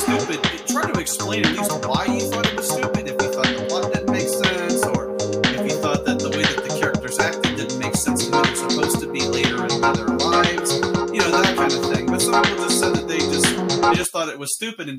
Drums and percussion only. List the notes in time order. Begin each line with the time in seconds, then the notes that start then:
0.08 closed hi-hat, high conga
0.19 open hi-hat
0.33 closed hi-hat
0.44 kick, clap, closed hi-hat
0.58 closed hi-hat
0.69 open hi-hat, high conga
0.83 cross-stick, closed hi-hat
0.94 kick, closed hi-hat
1.20 open hi-hat
1.33 closed hi-hat
1.44 kick, clap, closed hi-hat, high conga
1.58 closed hi-hat
1.69 open hi-hat
1.83 closed hi-hat
1.94 kick, closed hi-hat
2.08 closed hi-hat, high conga
2.19 open hi-hat
2.33 clap, closed hi-hat
2.44 kick, clap, closed hi-hat
2.58 cross-stick, closed hi-hat
2.69 open hi-hat
2.83 cross-stick, closed hi-hat
2.94 kick, closed hi-hat
3.08 closed hi-hat
3.19 cross-stick, open hi-hat
3.33 closed hi-hat
3.44 kick, clap, closed hi-hat, high conga
3.58 closed hi-hat
3.69 open hi-hat
3.83 closed hi-hat
3.94 kick, closed hi-hat
4.08 closed hi-hat, high conga
4.19 open hi-hat
4.33 closed hi-hat
4.44 kick, clap, closed hi-hat
4.58 closed hi-hat
4.69 open hi-hat, high conga
4.83 cross-stick, closed hi-hat
4.94 kick, closed hi-hat
5.19 open hi-hat
5.33 closed hi-hat
5.44 kick, clap, closed hi-hat, high conga
5.58 closed hi-hat
5.69 open hi-hat
5.83 closed hi-hat
5.94 kick, closed hi-hat
6.08 closed hi-hat, high conga
6.19 open hi-hat
6.33 clap, closed hi-hat
6.44 kick, clap, closed hi-hat
6.58 cross-stick, closed hi-hat
6.69 open hi-hat
6.83 cross-stick, closed hi-hat
6.94 kick, closed hi-hat
7.08 closed hi-hat
7.19 cross-stick, open hi-hat
7.33 closed hi-hat
7.44 kick, clap, closed hi-hat, high conga
7.58 closed hi-hat
7.69 open hi-hat
7.83 closed hi-hat
7.94 kick, closed hi-hat, tambourine
8.08 closed hi-hat, high conga
8.19 open hi-hat, tambourine
8.33 closed hi-hat, tambourine
8.44 kick, clap, closed hi-hat, tambourine
8.58 closed hi-hat
8.69 open hi-hat, tambourine, high conga
8.83 cross-stick, closed hi-hat, tambourine
8.94 kick, closed hi-hat, tambourine
9.19 open hi-hat, tambourine
9.33 closed hi-hat, tambourine
9.44 kick, clap, closed hi-hat, tambourine, high conga
9.58 closed hi-hat
9.69 open hi-hat, tambourine
9.83 closed hi-hat, tambourine
9.94 kick, closed hi-hat, tambourine
10.08 closed hi-hat, high conga
10.19 open hi-hat, tambourine
10.33 clap, closed hi-hat, tambourine
10.44 kick, clap, closed hi-hat, tambourine
10.58 cross-stick, closed hi-hat
10.69 open hi-hat, tambourine
10.83 cross-stick, closed hi-hat, tambourine
10.94 kick, closed hi-hat, tambourine
11.08 closed hi-hat
11.19 cross-stick, open hi-hat, tambourine
11.33 closed hi-hat, tambourine
11.44 kick, clap, closed hi-hat, tambourine, high conga
11.58 closed hi-hat
11.69 open hi-hat, tambourine
11.83 closed hi-hat, tambourine
11.94 kick, closed hi-hat, tambourine
12.08 closed hi-hat, high conga
12.19 open hi-hat, tambourine
12.33 closed hi-hat, tambourine
12.44 kick, clap, closed hi-hat, tambourine
12.58 closed hi-hat
12.69 open hi-hat, tambourine, high conga
12.83 cross-stick, closed hi-hat, tambourine
12.94 kick, closed hi-hat, tambourine
13.19 open hi-hat, tambourine
13.33 closed hi-hat, tambourine
13.44 kick, clap, closed hi-hat, tambourine, high conga
13.58 closed hi-hat
13.69 open hi-hat, tambourine
13.83 closed hi-hat, tambourine
13.94 kick, closed hi-hat, tambourine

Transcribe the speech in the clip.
stupid, it, try to explain at least why you thought it was stupid. If you thought the plot didn't make sense, or if you thought that the way that the characters acted didn't make sense to who they're supposed to be later in their lives, you know that kind of thing. But some people just said that they just they just thought it was stupid and